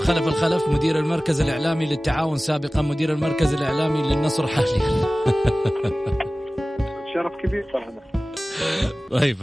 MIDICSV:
0, 0, Header, 1, 3, 480
1, 0, Start_track
1, 0, Tempo, 674157
1, 1000, Time_signature, 4, 2, 24, 8
1, 6465, End_track
2, 0, Start_track
2, 0, Title_t, "Steel-string acoustic guitar"
2, 0, Program_c, 0, 25
2, 0, Note_on_c, 0, 61, 44
2, 33, Note_on_c, 0, 45, 58
2, 52, Note_on_c, 0, 64, 64
2, 58, Note_on_c, 0, 69, 84
2, 205, Note_off_c, 0, 64, 0
2, 208, Note_off_c, 0, 69, 0
2, 220, Note_on_c, 0, 69, 80
2, 361, Note_on_c, 0, 67, 40
2, 485, Note_off_c, 0, 45, 0
2, 513, Note_on_c, 0, 45, 70
2, 849, Note_off_c, 0, 67, 0
2, 852, Note_on_c, 0, 67, 42
2, 966, Note_off_c, 0, 45, 0
2, 997, Note_off_c, 0, 61, 0
2, 997, Note_on_c, 0, 45, 71
2, 1000, Note_on_c, 0, 61, 47
2, 1003, Note_off_c, 0, 67, 0
2, 1006, Note_on_c, 0, 64, 47
2, 1448, Note_off_c, 0, 45, 0
2, 1479, Note_on_c, 0, 45, 58
2, 1929, Note_off_c, 0, 45, 0
2, 1953, Note_on_c, 0, 45, 62
2, 1956, Note_off_c, 0, 64, 0
2, 1959, Note_on_c, 0, 64, 41
2, 2132, Note_off_c, 0, 69, 0
2, 2290, Note_on_c, 0, 73, 41
2, 2294, Note_off_c, 0, 64, 0
2, 2297, Note_on_c, 0, 64, 78
2, 2406, Note_off_c, 0, 45, 0
2, 2444, Note_on_c, 0, 45, 70
2, 2449, Note_off_c, 0, 64, 0
2, 2455, Note_on_c, 0, 66, 85
2, 2621, Note_off_c, 0, 73, 0
2, 2623, Note_on_c, 0, 69, 86
2, 2770, Note_off_c, 0, 66, 0
2, 2773, Note_on_c, 0, 64, 43
2, 2892, Note_off_c, 0, 45, 0
2, 2921, Note_off_c, 0, 61, 0
2, 2921, Note_on_c, 0, 45, 65
2, 2924, Note_on_c, 0, 61, 49
2, 2925, Note_off_c, 0, 64, 0
2, 2928, Note_on_c, 0, 64, 42
2, 3252, Note_off_c, 0, 69, 0
2, 3266, Note_on_c, 0, 71, 81
2, 3370, Note_off_c, 0, 45, 0
2, 3400, Note_on_c, 0, 45, 66
2, 3414, Note_off_c, 0, 71, 0
2, 3418, Note_on_c, 0, 69, 78
2, 3578, Note_off_c, 0, 64, 0
2, 3581, Note_on_c, 0, 66, 79
2, 3731, Note_off_c, 0, 66, 0
2, 3745, Note_on_c, 0, 67, 79
2, 3849, Note_off_c, 0, 45, 0
2, 3880, Note_on_c, 0, 45, 57
2, 3882, Note_off_c, 0, 61, 0
2, 3885, Note_on_c, 0, 61, 43
2, 4050, Note_off_c, 0, 69, 0
2, 4198, Note_off_c, 0, 61, 0
2, 4207, Note_on_c, 0, 61, 41
2, 4329, Note_off_c, 0, 45, 0
2, 4361, Note_on_c, 0, 45, 65
2, 4677, Note_off_c, 0, 61, 0
2, 4685, Note_on_c, 0, 61, 44
2, 4809, Note_off_c, 0, 45, 0
2, 4822, Note_off_c, 0, 61, 0
2, 4832, Note_on_c, 0, 45, 61
2, 4839, Note_on_c, 0, 61, 47
2, 5285, Note_off_c, 0, 45, 0
2, 5314, Note_on_c, 0, 45, 61
2, 5652, Note_off_c, 0, 67, 0
2, 5766, Note_off_c, 0, 45, 0
2, 5797, Note_on_c, 0, 45, 63
2, 5797, Note_on_c, 0, 64, 43
2, 5957, Note_off_c, 0, 64, 0
2, 5957, Note_on_c, 0, 67, 40
2, 6131, Note_on_c, 0, 73, 42
2, 6248, Note_off_c, 0, 45, 0
2, 6280, Note_on_c, 0, 45, 71
2, 6465, Note_off_c, 0, 45, 0
2, 6465, Note_off_c, 0, 61, 0
2, 6465, Note_off_c, 0, 67, 0
2, 6465, Note_off_c, 0, 73, 0
2, 6465, End_track
3, 0, Start_track
3, 0, Title_t, "Drums"
3, 34, Note_on_c, 9, 36, 65
3, 106, Note_off_c, 9, 36, 0
3, 516, Note_on_c, 9, 36, 58
3, 587, Note_off_c, 9, 36, 0
3, 998, Note_on_c, 9, 36, 63
3, 1069, Note_off_c, 9, 36, 0
3, 1480, Note_on_c, 9, 36, 57
3, 1551, Note_off_c, 9, 36, 0
3, 1959, Note_on_c, 9, 36, 63
3, 2030, Note_off_c, 9, 36, 0
3, 2439, Note_on_c, 9, 36, 53
3, 2510, Note_off_c, 9, 36, 0
3, 2919, Note_on_c, 9, 36, 60
3, 2990, Note_off_c, 9, 36, 0
3, 3398, Note_on_c, 9, 36, 56
3, 3469, Note_off_c, 9, 36, 0
3, 3878, Note_on_c, 9, 36, 63
3, 3949, Note_off_c, 9, 36, 0
3, 4359, Note_on_c, 9, 36, 59
3, 4430, Note_off_c, 9, 36, 0
3, 4839, Note_on_c, 9, 36, 58
3, 4910, Note_off_c, 9, 36, 0
3, 5319, Note_on_c, 9, 36, 57
3, 5390, Note_off_c, 9, 36, 0
3, 5799, Note_on_c, 9, 36, 65
3, 5870, Note_off_c, 9, 36, 0
3, 6278, Note_on_c, 9, 36, 58
3, 6350, Note_off_c, 9, 36, 0
3, 6465, End_track
0, 0, End_of_file